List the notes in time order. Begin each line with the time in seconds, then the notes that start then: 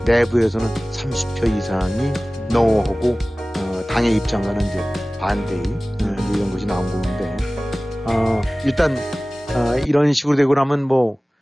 Already playing: C#4 F#4 A#4
0.06 F#1, kick, hi-hat pedal, open hi-hat
0.23 hi-hat pedal, open hi-hat, tambourine
0.41 hi-hat pedal, open hi-hat, tambourine
0.58 G#1 C#4 F#4 G#4, hi-hat pedal, open hi-hat
0.75 A#4, snare, clap, hi-hat pedal, open hi-hat, tambourine
0.94 hi-hat pedal
1.11 F#1 C#4 F#4 A#4, hi-hat pedal, open hi-hat, tambourine
1.29 open hi-hat, tambourine
1.46 C#4 F#4 G#4 C#5, kick, hi-hat pedal, open hi-hat, tambourine
1.64 hi-hat pedal, tambourine
1.81 F#1, kick, hi-hat pedal, open hi-hat, tambourine
1.98 C#4 F#4 G#4, open hi-hat
2.15 snare, clap, hi-hat pedal, open hi-hat, tambourine
2.33 hi-hat pedal
2.50 C#2 C#4 F#4 G#4 A#4, hi-hat pedal, open hi-hat, tambourine
2.68 open hi-hat
2.85 D#2 D#3 D#4 F#4 A#4, kick, hi-hat pedal, open hi-hat
3.02 snare, hi-hat pedal, tambourine
3.20 kick, hi-hat pedal, open hi-hat, tambourine
3.37 D#4 F#4 A#4, open hi-hat
3.54 A#4, snare, clap, hi-hat pedal, open hi-hat, tambourine
3.73 hi-hat pedal, open hi-hat
3.89 A#1 D#4 F#4 A#4, hi-hat pedal, open hi-hat, tambourine
4.08 hi-hat pedal, open hi-hat
4.24 D#4 F#4 G#4 D#5, kick, hi-hat pedal, open hi-hat, tambourine
4.43 hi-hat pedal
4.60 F#1, kick, hi-hat pedal, open hi-hat, tambourine
4.77 D#4 F#4 C#5, open hi-hat, tambourine
4.94 C#5, snare, clap, hi-hat pedal, open hi-hat, tambourine
5.12 hi-hat pedal
5.29 G#1 G#2 B3 G#4 A#4, kick, hi-hat pedal, open hi-hat, tambourine
5.46 open hi-hat, tambourine
5.65 G#1, kick, hi-hat pedal, open hi-hat
5.80 hi-hat pedal, open hi-hat, tambourine
5.99 kick, hi-hat pedal, open hi-hat, tambourine
6.16 A#1 B3 G#4 A#4, hi-hat pedal, open hi-hat
6.33 A#4, snare, clap, hi-hat pedal, open hi-hat, tambourine
6.52 hi-hat pedal
6.68 G#1 B3 G#4 C#5, hi-hat pedal, open hi-hat, tambourine
6.87 open hi-hat
7.03 B3 G#4 C#5 D#5, kick, hi-hat pedal, open hi-hat, tambourine
7.21 hi-hat pedal, tambourine
7.38 G#1 A#4, kick, hi-hat pedal, open hi-hat, tambourine
7.56 B3 G#4 C#5, open hi-hat
7.72 snare, clap, hi-hat pedal, open hi-hat, tambourine
7.91 hi-hat pedal
8.08 F#1 D#4 F#4 A#4 F5, hi-hat pedal, open hi-hat, tambourine
8.25 open hi-hat, tambourine
8.43 D#5, kick, hi-hat pedal, open hi-hat
8.60 hi-hat pedal, open hi-hat, tambourine
8.77 kick, hi-hat pedal, open hi-hat, tambourine
8.95 D#4 F#4 G#4, hi-hat pedal, open hi-hat
9.13 snare, clap, hi-hat pedal, open hi-hat, tambourine
9.30 hi-hat pedal, open hi-hat
9.47 A#1 D#4 F#4 A#4 C#5, hi-hat pedal, open hi-hat, tambourine
9.65 hi-hat pedal, open hi-hat, tambourine
9.82 D#4, hi-hat pedal, open hi-hat, tambourine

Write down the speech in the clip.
내부에서는 30표 이상이 음. 노하고 어, 당의 입장과는 이제 반대의 어, 네. 이런 것이 나온 건데 어, 일단 어, 이런 식으로 되고 나면 뭐